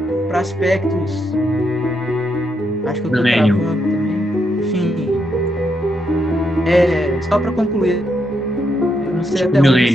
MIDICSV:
0, 0, Header, 1, 3, 480
1, 0, Start_track
1, 0, Tempo, 498339
1, 83, Time_signature, 5, 3, 24, 8
1, 9530, End_track
2, 0, Start_track
2, 0, Title_t, "Felt piano"
2, 0, Program_c, 0, 0
2, 80, Note_on_c, 0, 71, 79
2, 277, Note_off_c, 0, 71, 0
2, 322, Note_on_c, 0, 67, 57
2, 518, Note_off_c, 0, 67, 0
2, 566, Note_on_c, 0, 67, 68
2, 761, Note_off_c, 0, 67, 0
2, 805, Note_on_c, 0, 64, 69
2, 1000, Note_off_c, 0, 64, 0
2, 1045, Note_on_c, 0, 62, 53
2, 1240, Note_off_c, 0, 62, 0
2, 1281, Note_on_c, 0, 63, 84
2, 1478, Note_off_c, 0, 63, 0
2, 1525, Note_on_c, 0, 66, 58
2, 1722, Note_off_c, 0, 66, 0
2, 1763, Note_on_c, 0, 64, 59
2, 1963, Note_off_c, 0, 64, 0
2, 2000, Note_on_c, 0, 66, 61
2, 2203, Note_off_c, 0, 66, 0
2, 2245, Note_on_c, 0, 63, 53
2, 2447, Note_off_c, 0, 63, 0
2, 2491, Note_on_c, 0, 68, 72
2, 2691, Note_off_c, 0, 68, 0
2, 2732, Note_on_c, 0, 70, 57
2, 2932, Note_off_c, 0, 70, 0
2, 2979, Note_on_c, 0, 71, 61
2, 3177, Note_off_c, 0, 71, 0
2, 3217, Note_on_c, 0, 68, 65
2, 3415, Note_off_c, 0, 68, 0
2, 3459, Note_on_c, 0, 61, 52
2, 3656, Note_off_c, 0, 61, 0
2, 3697, Note_on_c, 0, 63, 72
2, 3894, Note_off_c, 0, 63, 0
2, 3932, Note_on_c, 0, 63, 57
2, 4131, Note_off_c, 0, 63, 0
2, 4175, Note_on_c, 0, 66, 70
2, 4372, Note_off_c, 0, 66, 0
2, 4407, Note_on_c, 0, 68, 75
2, 4607, Note_off_c, 0, 68, 0
2, 4644, Note_on_c, 0, 59, 58
2, 4844, Note_off_c, 0, 59, 0
2, 4884, Note_on_c, 0, 67, 80
2, 5083, Note_off_c, 0, 67, 0
2, 5129, Note_on_c, 0, 70, 61
2, 5325, Note_off_c, 0, 70, 0
2, 5364, Note_on_c, 0, 71, 70
2, 5561, Note_off_c, 0, 71, 0
2, 5606, Note_on_c, 0, 67, 81
2, 5801, Note_off_c, 0, 67, 0
2, 5847, Note_on_c, 0, 63, 63
2, 6042, Note_off_c, 0, 63, 0
2, 6078, Note_on_c, 0, 64, 75
2, 6276, Note_off_c, 0, 64, 0
2, 6320, Note_on_c, 0, 64, 58
2, 6518, Note_off_c, 0, 64, 0
2, 6562, Note_on_c, 0, 66, 69
2, 6761, Note_off_c, 0, 66, 0
2, 6800, Note_on_c, 0, 67, 67
2, 7000, Note_off_c, 0, 67, 0
2, 7044, Note_on_c, 0, 59, 62
2, 7244, Note_off_c, 0, 59, 0
2, 7286, Note_on_c, 0, 68, 79
2, 7486, Note_off_c, 0, 68, 0
2, 7524, Note_on_c, 0, 70, 62
2, 7725, Note_off_c, 0, 70, 0
2, 7765, Note_on_c, 0, 71, 68
2, 7965, Note_off_c, 0, 71, 0
2, 8005, Note_on_c, 0, 68, 68
2, 8206, Note_off_c, 0, 68, 0
2, 8246, Note_on_c, 0, 61, 58
2, 8447, Note_off_c, 0, 61, 0
2, 8488, Note_on_c, 0, 65, 87
2, 8688, Note_off_c, 0, 65, 0
2, 8731, Note_on_c, 0, 65, 62
2, 8928, Note_off_c, 0, 65, 0
2, 8971, Note_on_c, 0, 66, 69
2, 9166, Note_off_c, 0, 66, 0
2, 9212, Note_on_c, 0, 68, 77
2, 9406, Note_off_c, 0, 68, 0
2, 9446, Note_on_c, 0, 59, 65
2, 9530, Note_off_c, 0, 59, 0
2, 9530, End_track
3, 0, Start_track
3, 0, Title_t, "Cello"
3, 0, Program_c, 1, 42
3, 0, Note_on_c, 1, 39, 58
3, 87, Note_on_c, 1, 43, 69
3, 101, Note_off_c, 1, 39, 0
3, 1280, Note_on_c, 1, 47, 64
3, 1295, Note_off_c, 1, 43, 0
3, 2469, Note_off_c, 1, 47, 0
3, 2492, Note_on_c, 1, 44, 68
3, 4889, Note_on_c, 1, 40, 77
3, 4903, Note_off_c, 1, 44, 0
3, 7291, Note_on_c, 1, 37, 73
3, 7305, Note_off_c, 1, 40, 0
3, 9530, Note_off_c, 1, 37, 0
3, 9530, End_track
0, 0, End_of_file